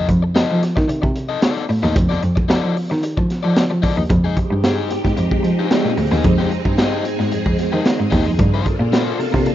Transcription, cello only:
0.09 F2
0.36 F3
0.51 F3
0.77 D#3
0.89 C3
1.03 C3
1.70 A2
1.83 D#2
1.96 F2
2.23 F2
2.50 F3
2.64 F3
2.91 D#3
3.18 F3
3.44 F3
3.71 F3
3.97 D#2
4.10 F2
4.51 G2
4.91 G#2
5.05 G#2
5.17 F2
5.43 F3
5.85 A#2
5.98 D2
6.12 D#2
6.25 F2
6.66 G2
7.05 G#2
7.19 G#2
7.32 F2
7.46 F2
7.73 D#3
8.00 G#2
8.13 D#2
8.27 F2
8.40 G2
8.80 A#2
9.19 C3
9.35 C3
9.46 A#2

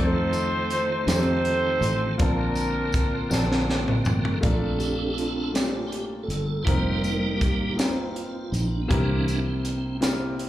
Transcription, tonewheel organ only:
Already playing: D#3 A3 C4 F4
2.18 D3 A#3 C4 A#4
4.44 C4 D4 A4
4.78 G4
5.14 F4
5.87 G4
6.23 A4
6.63 G3 A#3 D#4 C5
6.98 A#4
7.37 G4
7.74 F4
8.13 F4
8.52 D#4
8.67 D4
8.81 B3
8.88 E3 A#3 C4 D4

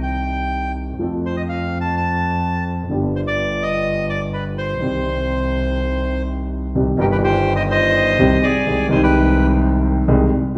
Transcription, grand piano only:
Already playing: C2 C3 D#3 G3 C4 G4
0.99 F2 F3 A3 C4 A4
2.89 G1 G2 D3 G3 B3
2.93 G4
4.79 C2 C3 D#3 G3 C4 G4
6.75 C2 C3 D#3 G3 C4 G4
6.97 G1 G2 D#3 G3 C4 G4
8.19 C2 C3 D#3 G3 C4 G4
8.66 C2 C3 D#3 G#3 C4 G#4
8.88 C2 C3 D#3 G#3 C4
8.92 D#4
10.08 C2 C3 D#3 G#3 C4 G#4

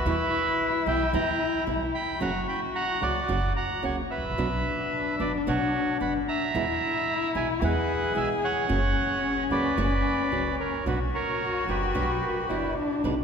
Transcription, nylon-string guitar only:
0.06 B2 E3 G3 B3 E4
0.86 B2 E3 G3 B3 E4
1.13 B2 E3 G3 B3 E4
1.67 B2 E3 G3 B3 E4
2.20 C#3 F#3 A#3 C#4 F#4
3.01 C#3 F#3 A#3 C#4 F#4
3.28 C#3 F#3 A#3 C#4 F#4
3.83 C#3 F#3 A#3 C#4 F#4
4.38 B2 F#3 B3 D4 F#4
5.20 B2 F#3 B3 D4 F#4
5.47 B2 F#3 B3 D4 F#4
6.00 B2 F#3 B3 D4 F#4
6.55 B2 E3 G#3 B3 E4
7.35 B2 E3 G#3 B3 E4
7.61 B2 E3 G#3 B3 E4
8.15 B2 E3 G#3 B3 E4
8.69 C#3 F#3 A#3 C#4 F#4
9.50 C#3 F#3 A#3 C#4 F#4
9.77 C#3 F#3 A#3 C#4 F#4
10.32 C#3 F#3 A#3 C#4 F#4
10.86 B2 F#3 B3 D4 F#4
11.68 B2 F#3 B3 D4 F#4
11.94 B2 F#3 B3 D4 F#4
12.50 B2 F#3 B3 D4 F#4
13.04 B2 C#3 F#3 B3 D#4 B4

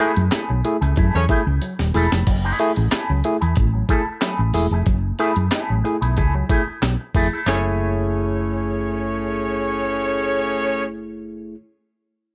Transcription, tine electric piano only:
0.00 A3 E4 G#4
0.33 E4 G#4
0.50 F#3
0.65 A3 E4 G#4
0.97 E4 G#4
1.14 F#3
1.29 A3 E4 G#4
1.62 F#3
1.94 A3 E4 G#4
2.12 E4 G#4
2.27 F#3
2.59 A3 E4 G#4
2.77 E4 G#4
2.92 E4 G#4
3.09 F#3
3.25 A3 E4 G#4
3.58 E4 G#4
3.75 F#3
3.90 A3 E4 G#4
4.22 F#3
4.54 A3 E4 G#4
4.72 E4 G#4
4.87 F#3
5.19 A3 E4 G#4
5.37 E4 G#4
5.53 E4 G#4
5.70 F#3
5.84 A3 E4 G#4
6.17 E4 G#4
6.35 F#3
6.50 A3 E4 G#4
6.83 F#3
7.15 A3 E4 G#4
7.33 E4 G#4
7.47 A3 E4 G#4

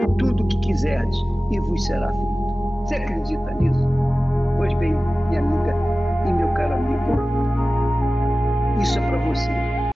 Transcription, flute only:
0.07 G#5
0.95 A#5
1.85 G#5
5.81 F5 G5
6.25 G5
6.70 G5
7.13 G#5
7.57 A#5
8.01 G#5
8.89 F5
9.34 F5
9.78 G#5

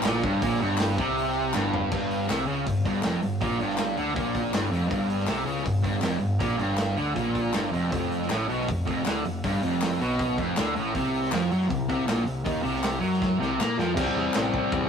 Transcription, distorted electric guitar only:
0.04 A#2
0.23 G2
0.42 A#2
0.60 G2
0.97 C3
1.53 G2
1.91 G2
2.28 C3
2.46 C#3
2.66 G2
2.85 G2
3.03 F2
3.23 G2
3.41 A#2
3.59 G2
3.96 D3
4.15 A#2
4.53 G2
4.71 F2
4.89 G2
5.26 C3
5.45 C#3
5.64 G2
5.82 G2
6.01 F2
6.20 G2
6.39 A#2
6.57 G2
6.96 D3
7.15 A#2
7.53 G2
7.72 F2
7.92 F2
8.30 A2
8.49 B2
8.68 F2
8.85 F2
9.04 D3
9.24 F2
9.44 G2
9.63 F2
10.00 B2
10.37 F2
10.57 D3
10.76 A2
10.95 C3
11.32 F3
11.52 F#3
11.69 C3
11.89 C3
12.07 A#2
12.26 C3
12.45 D#3
12.63 C3
13.00 F#3
13.39 C3
13.59 A#3
13.77 F3
13.95 C3 G3
14.00 C4

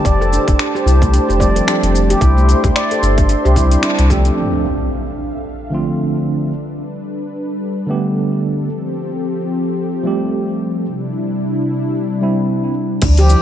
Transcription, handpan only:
0.06 D5
0.21 A4
0.33 D4
0.48 D4
0.60 D4
0.75 G4
0.86 E4
1.02 A3
1.13 D4
1.29 G4
1.40 D5
1.55 A4
1.67 D4
1.83 D4
1.94 D4
2.10 G4
2.21 E4
2.37 A3
2.49 D4
2.64 G4
2.76 D5
2.92 A4
3.02 D4
3.19 D4
3.30 D4
3.45 G4
3.57 E4
3.72 D4
3.83 D4
3.99 C4
4.11 G4
4.27 D4
13.03 D4
13.19 G4
13.30 E4

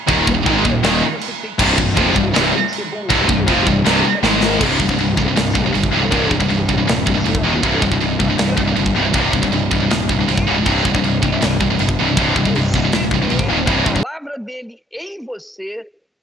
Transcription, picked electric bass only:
0.09 D#1
0.28 D#1
0.46 G#1
0.66 D#1
0.84 D#1
1.60 C1
1.78 C1
1.98 F1
2.16 C1
2.34 C1
3.10 C1
3.30 C1
3.48 F1
3.68 C1
3.84 C1
4.23 G#1
4.60 C1
4.80 C1
4.98 C1
5.18 C1
5.37 C1
5.55 C1
5.75 G1
5.94 C1
6.12 C1
6.31 C1
6.50 C1
6.69 C1
6.88 D#1
7.07 C1
7.26 F1
7.44 D#1
7.64 C1
7.83 C1
8.01 C1
8.20 C1
8.39 C1
8.58 C1
8.76 G1
8.95 C1
9.14 C1
9.34 C1
9.53 C1
9.71 C1
9.91 D#1
10.10 C1
10.28 C1
10.47 C#1
10.67 C1
10.85 C1
11.04 C1
11.23 C1
11.43 C1
11.61 C1
11.80 G1
11.99 C1
12.17 C1
12.36 C1
12.56 C1
12.74 C1
12.94 D#1
13.11 C1
13.32 A#1
13.50 D#1
13.68 C1
13.87 C1

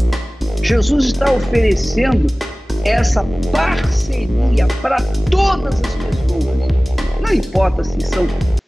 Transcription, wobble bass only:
Already playing: A#1
0.41 G#1
0.69 F1
1.55 F1
2.69 G#1
2.98 F1
3.84 G#1
4.29 A#1
4.98 G#1
5.27 F1
6.12 C2
6.98 D#1
7.55 F1
8.41 G#1

